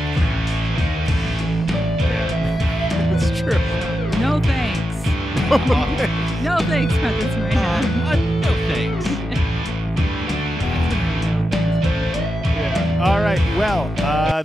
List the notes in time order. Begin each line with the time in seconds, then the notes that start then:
Already playing: D2 D3 A3 D4
0.15 A1 A2 E3 A3, kick, open hi-hat
0.47 open hi-hat
0.75 D#2 D#3 A#3 D#4, kick, open hi-hat
1.06 A1 A2 E3 A3, kick, closed hi-hat, crash
1.10 E3
1.25 snare
1.37 A2 E3, closed hi-hat
1.68 A1 A2 E3, snare, closed hi-hat
1.74 D5
1.98 A1 A2 E3 A3 C5, kick, closed hi-hat
2.29 A1 A2 E3 E5, closed hi-hat
2.60 A1 A2 E3 A3, kick, closed hi-hat
2.90 E2 A2 E3 D5, snare, closed hi-hat
3.14 B4
3.20 A2 E3 C5, kick, closed hi-hat
3.51 A1 A2 E3 A3 C5, kick, closed hi-hat
3.81 A1 A2 E3, closed hi-hat
4.12 A1 A2 E3, snare, closed hi-hat
4.43 A2 E3 A3, kick, closed hi-hat
4.73 A1 A2 E3, closed hi-hat
5.04 G2 A2 E3 A3, kick, closed hi-hat
5.35 E1 E2 B2 E3, snare, closed hi-hat
5.40 E3
5.65 G1 G2 D3 G3, kick, closed hi-hat
5.96 A1 A2 E3 A3, closed hi-hat
6.28 A2 E3, closed hi-hat
6.58 A1 A2 E3 B4, snare, closed hi-hat
6.89 A1 A2 E3 A3 A4, kick, closed hi-hat
7.20 A1 A2 E3 C5, closed hi-hat
7.51 A1 A2 E3 A3, kick, closed hi-hat
7.82 E2 A2 E3 B4, snare, closed hi-hat
8.12 A2 E3 A4, kick, closed hi-hat
8.42 A1 A2 E3 A3 A4, kick, closed hi-hat
8.74 A1 A2 E3, closed hi-hat
9.04 A1 A2 E3, snare, closed hi-hat
9.34 A2 E3 A3, kick, closed hi-hat
9.66 A1 A2 E3, closed hi-hat
9.97 G2 A2 E3 A3, kick, closed hi-hat
10.27 D2 D3 A3 D4, snare, closed hi-hat
10.58 E1 E2 B2 E3, closed hi-hat, mid tom
10.76 floor tom
10.90 A1 A2 E3 A3, closed hi-hat
11.21 A2 E3, closed hi-hat
11.52 A1 A2 E3 D5, snare, closed hi-hat
11.82 A1 A2 E3 A3 C5, kick, closed hi-hat
12.13 A1 A2 E3 E5, closed hi-hat
12.43 A1 A2 E3 A3, kick, closed hi-hat
12.74 E2 A2 E3 D5, snare, closed hi-hat
13.05 A2 E3 C5, kick, closed hi-hat
13.36 A1 A2 E3 A3, kick, closed hi-hat
13.66 A1 A2 E3, closed hi-hat
13.96 A1 A2 E3 D5, snare, closed hi-hat
14.26 A2 E3 A3 C5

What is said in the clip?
of trash that should have never That's been true. made. yeah, it's true. So no thanks. no, Yeah, uh, thanks. No thanks, Methods of Uh, Mayhem. uh, no thanks. That's gonna be a no thanks from me. Yeah. All right. Well, uh,